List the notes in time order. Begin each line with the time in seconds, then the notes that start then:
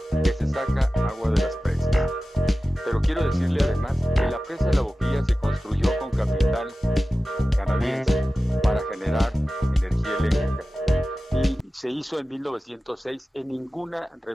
0.12 D#2 G4 A#4 D#5, closed hi-hat
0.24 kick, snare, closed hi-hat
0.40 D2, muted clean electric guitar stroke, closed hi-hat
0.53 G4 A#4 D#5, open hi-hat
0.67 C2, muted clean electric guitar stroke, closed hi-hat
0.80 muted clean electric guitar stroke, kick, closed hi-hat
0.94 A#1 G4 A#4 D#5, closed hi-hat
1.09 open hi-hat
1.24 D#2, muted clean electric guitar stroke, closed hi-hat
1.36 G4 A#4 D#5, kick, snare, closed hi-hat
1.52 muted clean electric guitar stroke, closed hi-hat
1.65 E1, muted clean electric guitar stroke, open hi-hat
1.79 G4 A#4 D#5, closed hi-hat
1.93 F1 G4 A#4 D#5, kick, closed hi-hat
2.08 closed hi-hat
2.20 muted clean electric guitar stroke, open hi-hat
2.35 F1 G4 A#4 D#5, closed hi-hat
2.48 kick, snare, closed hi-hat
2.63 F1, muted clean electric guitar stroke, closed hi-hat
2.76 G4 A#4 D#5, open hi-hat
2.90 G1, muted clean electric guitar stroke, closed hi-hat
3.03 muted clean electric guitar stroke, kick, closed hi-hat
3.16 F1 G4 A#4 D#5, closed hi-hat
3.31 F2, muted clean electric guitar stroke, open hi-hat
3.45 muted clean electric guitar stroke, closed hi-hat
3.58 F1 G4 A#4 D#5, kick, snare, closed hi-hat
3.73 muted clean electric guitar stroke, closed hi-hat
3.86 E1, muted clean electric guitar stroke, open hi-hat
4.02 G4 A#4 D#5, closed hi-hat
4.16 F1 G4 A#4 D#5, kick, closed hi-hat
4.31 closed hi-hat
4.43 muted clean electric guitar stroke, open hi-hat
4.58 C2 G4 A#4 D#5, closed hi-hat
4.73 kick, snare, closed hi-hat
4.87 muted clean electric guitar stroke, closed hi-hat
5.00 A#1 G4 A#4 D#5, open hi-hat
5.14 muted clean electric guitar stroke, closed hi-hat
5.29 muted clean electric guitar stroke, kick, closed hi-hat
5.43 G1 G4 A#4 D#5, closed hi-hat
5.56 muted clean electric guitar stroke, open hi-hat
5.71 F1, muted clean electric guitar stroke, closed hi-hat
5.83 G4 A#4 D#5, kick, snare, closed hi-hat
6.00 muted clean electric guitar stroke, closed hi-hat
6.12 B1, muted clean electric guitar stroke, open hi-hat
6.27 G4 A#4 D#5, closed hi-hat
6.39 C2 G4 A#4 D#5, kick, closed hi-hat
6.56 closed hi-hat
6.69 muted clean electric guitar stroke, open hi-hat
6.83 A#1 G4 A#4 D#5, closed hi-hat
6.96 kick, snare, closed hi-hat
7.11 A#1, muted clean electric guitar stroke, closed hi-hat
7.25 G4 A#4 D#5, open hi-hat
7.39 C2, muted clean electric guitar stroke, closed hi-hat
7.52 muted clean electric guitar stroke, kick, closed hi-hat
7.66 C2 G4 A#4 D#5, closed hi-hat
7.79 C3, muted clean electric guitar stroke, open hi-hat
7.94 muted clean electric guitar stroke, closed hi-hat
8.06 C2 G4 A#4 D#5, kick, snare, closed hi-hat
8.22 muted clean electric guitar stroke, closed hi-hat
8.35 B1, muted clean electric guitar stroke, open hi-hat
8.50 G4 A#4 D#5, closed hi-hat
8.63 C2 G4 A#4 D#5, kick, closed hi-hat
8.79 closed hi-hat
8.91 muted clean electric guitar stroke, open hi-hat
9.06 D#2 G4 A#4 D#5, closed hi-hat
9.20 kick, snare, closed hi-hat
9.34 D2, muted clean electric guitar stroke, closed hi-hat
9.47 G4 A#4 D#5, open hi-hat
9.62 C2, muted clean electric guitar stroke, closed hi-hat
9.76 kick, closed hi-hat
9.91 A#1, muted clean electric guitar stroke, closed hi-hat
10.03 G4 A#4 D#5, open hi-hat
10.19 D#2, muted clean electric guitar stroke, closed hi-hat
10.31 C2 G4 A#4 D#5, kick, snare, closed hi-hat
10.47 muted clean electric guitar stroke, closed hi-hat
10.59 muted clean electric guitar stroke, open hi-hat
10.74 G4 A#4 D#5, closed hi-hat
10.86 F1 G4 A#4 D#5, kick, closed hi-hat
11.03 closed hi-hat
11.16 muted clean electric guitar stroke, open hi-hat
11.31 F1 G4 A#4 D#5, closed hi-hat
11.43 kick, snare, closed hi-hat